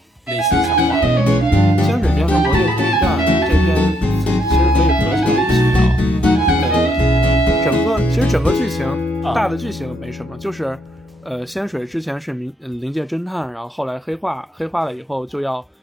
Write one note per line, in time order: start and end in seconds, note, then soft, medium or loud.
0.27 0.40 E5 medium
0.41 0.51 G#5 medium
0.51 0.92 E2 medium
0.51 0.69 E3 medium
0.51 0.70 B3 medium
0.51 0.64 C#4 medium
0.51 0.70 C#4 medium
0.51 0.70 G#4 medium
0.51 0.65 F#5 medium
0.65 0.78 E4 medium
0.65 0.79 G#5 medium
0.76 0.88 E3 medium
0.76 0.88 B3 medium
0.76 0.91 C#4 medium
0.76 0.88 C#4 medium
0.76 0.88 G#4 medium
0.76 0.91 F#5 medium
0.92 1.04 C#4 medium
0.92 1.04 E5 medium
1.02 1.42 B1 medium
1.02 1.20 E3 medium
1.02 1.20 B3 medium
1.02 1.19 B3 medium
1.02 1.20 C#4 medium
1.02 1.21 G#4 medium
1.02 1.18 D#5 medium
1.17 1.41 G#3 medium
1.17 1.41 C#5 medium
1.26 1.37 E3 medium
1.26 1.37 B3 medium
1.26 1.37 C#4 medium
1.26 1.37 G#4 medium
1.42 1.88 D4 medium
1.42 1.88 F5 medium
1.52 1.92 G2 medium
1.52 1.70 D3 medium
1.52 1.70 F3 medium
1.52 1.70 B3 medium
1.52 1.71 D4 medium
1.52 1.70 G4 medium
1.78 1.87 D3 medium
1.78 1.87 F3 medium
1.78 1.88 B3 medium
1.78 1.88 D4 medium
1.78 1.88 G4 medium
2.02 2.42 D2 medium
2.02 2.21 D3 medium
2.02 2.21 F3 medium
2.02 2.21 B3 medium
2.02 2.21 D4 medium
2.02 2.21 G4 medium
2.28 2.38 D3 medium
2.28 2.38 F3 medium
2.28 2.37 B3 medium
2.28 2.45 D4 medium
2.28 2.38 D4 medium
2.28 2.38 G4 loud
2.28 2.46 G5 medium
2.43 2.55 G4 medium
2.43 2.56 B5 medium
2.52 2.92 A2 medium
2.52 2.70 C#3 medium
2.52 2.70 E3 medium
2.52 2.70 A3 medium
2.52 2.70 C#4 medium
2.52 2.69 F#4 medium
2.52 2.71 F#4 medium
2.52 2.69 A5 medium
2.68 2.78 G#4 medium
2.68 2.78 B5 medium
2.78 2.87 C#3 medium
2.78 2.87 E3 medium
2.78 2.87 A3 medium
2.78 2.87 C#4 medium
2.78 2.87 F#4 medium
2.78 2.92 F#4 medium
2.78 2.94 A5 medium
2.90 3.04 E4 medium
2.90 3.04 G#5 medium
3.02 3.42 E2 medium
3.02 3.20 C#3 medium
3.02 3.20 E3 medium
3.02 3.20 A3 medium
3.02 3.15 C#4 medium
3.02 3.21 C#4 medium
3.02 3.20 F#4 medium
3.02 3.16 F#5 medium
3.16 3.40 C#4 medium
3.16 3.44 E5 medium
3.26 3.36 C#3 medium
3.26 3.37 E3 medium
3.26 3.37 A3 medium
3.26 3.37 C#4 medium
3.26 3.37 F#4 loud
3.39 3.89 F#4 medium
3.39 3.91 A5 medium
3.51 3.91 D#2 medium
3.51 3.69 D#3 medium
3.51 3.69 F#3 medium
3.51 3.70 C#4 medium
3.51 3.70 D#4 medium
3.51 3.70 A4 medium
3.75 3.86 D#3 medium
3.75 3.86 F#3 medium
3.75 3.86 C#4 medium
3.75 3.86 D#4 medium
3.75 3.86 A4 medium
4.01 4.41 G#1 medium
4.01 4.19 D#3 medium
4.01 4.19 F#3 medium
4.01 4.20 C4 medium
4.01 4.19 D#4 medium
4.01 4.20 G#4 medium
4.26 4.36 D#3 medium
4.26 4.36 F#3 medium
4.26 4.36 C4 medium
4.26 4.36 D#4 medium
4.26 4.36 G#4 medium
4.39 4.90 E4 medium
4.39 4.91 G#5 medium
4.50 4.90 C#2 medium
4.50 4.68 C#3 medium
4.50 4.69 E3 medium
4.50 4.68 B3 medium
4.50 4.68 C#4 medium
4.50 4.69 G#4 medium
4.75 4.85 C#3 medium
4.75 4.85 E3 medium
4.75 4.85 B3 medium
4.75 4.85 C#4 medium
4.75 4.86 G#4 medium
4.89 5.14 C#4 medium
4.89 5.13 E5 medium
4.99 5.39 G#1 medium
4.99 5.18 C#3 medium
4.99 5.18 E3 medium
4.99 5.18 B3 medium
4.99 5.18 C#4 medium
4.99 5.18 G#4 medium
5.12 5.25 D#4 medium
5.12 5.24 F#5 medium
5.23 5.35 C#3 medium
5.23 5.35 E3 medium
5.23 5.36 C#4 medium
5.23 5.38 E4 medium
5.23 5.39 G#5 medium
5.27 5.36 B3 medium
5.27 5.36 G#4 medium
5.37 5.87 F#4 medium
5.37 5.88 A5 medium
5.49 5.69 B1 medium
5.49 5.67 B2 medium
5.49 5.67 F#3 medium
5.49 5.67 A3 medium
5.49 5.67 D#4 medium
5.49 5.67 F#4 medium
5.73 5.95 B1 medium
5.73 5.84 B2 medium
5.73 5.85 F#3 medium
5.73 5.85 A3 medium
5.73 5.85 D#4 medium
5.73 5.85 F#4 medium
5.98 6.19 C#2 medium
5.98 6.16 B2 medium
5.98 6.17 F#3 medium
5.98 6.16 A3 medium
5.98 6.17 D#4 medium
5.98 6.17 F#4 medium
6.22 6.44 D#2 medium
6.22 6.33 B2 medium
6.22 6.33 F#3 medium
6.22 6.33 A3 medium
6.22 6.36 D#4 medium
6.22 6.34 D#4 medium
6.22 6.34 F#4 medium
6.22 6.36 F#5 medium
6.36 6.49 E4 medium
6.36 6.50 G#5 medium
6.47 6.87 E2 medium
6.47 6.66 E3 medium
6.47 6.66 B3 medium
6.47 6.63 C#4 medium
6.47 6.66 C#4 medium
6.47 6.67 G#4 medium
6.47 6.64 F#5 medium
6.62 6.72 E4 medium
6.62 6.72 G#5 medium
6.72 6.83 E3 medium
6.72 6.88 B3 medium
6.72 6.83 B3 medium
6.72 6.83 C#4 medium
6.72 6.84 G#4 medium
6.72 6.87 D#5 medium
6.86 8.20 C#4 medium
6.86 8.20 E5 medium
6.98 7.37 B1 medium
6.98 7.16 E3 medium
6.98 7.16 B3 medium
6.98 7.16 C#4 medium
6.98 7.16 G#4 medium
7.23 7.32 E3 medium
7.23 7.32 B3 medium
7.23 7.33 C#4 loud
7.23 7.33 G#4 medium
7.46 7.86 E2 medium
7.46 7.64 E3 medium
7.46 7.64 B3 medium
7.46 7.64 C#4 medium
7.46 7.65 G#4 medium
7.72 7.81 E3 medium
7.72 7.82 B3 medium
7.72 7.82 C#4 medium
7.72 7.82 G#4 medium
7.96 8.35 B1 medium
7.96 8.14 E3 medium
7.96 8.14 B3 medium
7.96 8.14 C#4 medium
7.96 8.14 G#4 medium
8.21 8.31 E3 medium
8.21 8.31 B3 loud
8.21 8.31 C#4 medium
8.21 8.31 G#4 medium
8.45 11.87 E2 medium
8.45 11.95 E3 medium
8.45 11.96 B3 medium
8.45 11.97 C#4 medium
8.45 11.97 G#4 medium